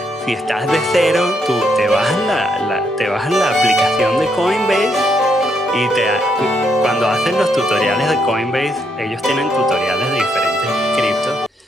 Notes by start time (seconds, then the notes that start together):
Already playing: A2 D3 A3 F#4 D5
0.19 A2 D3 A3 F#4
0.45 D3 A3 F#4
0.67 A2 D3 A3 F#4 A4
0.94 C5
1.14 A2 D3 A3 F#4 D5
1.41 D3 A3 F#4 D5
1.61 A2 D3 A3 F#4 C5
1.88 D5
2.09 G2 D3 B3 G4 B4
2.58 G2 D3 B3 G4
2.83 D3 B3 G4
3.04 G2 D3 B3 G4
3.31 D3 B3 G4 D5
3.52 A2 D3 A3 F#4 F#5
3.77 D5
3.99 A2 D3 A3 F#4 C5
4.26 B4
4.47 A2 D3 A3 F#4 A4
4.72 D3 A3 F#4 E5
4.94 G2 D3 B3 G4 D5
5.20 C5
5.41 G2 D3 B3 G4 D5
5.48 D5
5.55 D5
5.68 D3 B3 G4 B4
5.89 G2 D3 B3 G4 B4
6.03 B4 C5
6.15 D3 B3 G4
6.21 A4 B4
6.35 A2 D3 A3 F#4 A4
6.62 C5
6.84 A2 D3 A3 F#4 D5
7.11 D5
7.32 A2 D3 A3 F#4 C5
7.58 D3 A3 F#4 D5
7.80 G2 E3 B3 G4 B4
8.29 G2 E3 B3 G4
8.55 E3 B3 G4
8.76 G2 E3 B3 G4
9.23 G2 D3 B3 G4 B4
9.50 C5
9.71 G2 D3 B3 G4 D5
9.87 D5
10.03 D5
10.19 G2 D3 B3 G4 E5
10.45 E5
10.66 A2 D3 A3 F#4 D5
11.15 A2 D3 A3 F#4
11.42 A3 F#4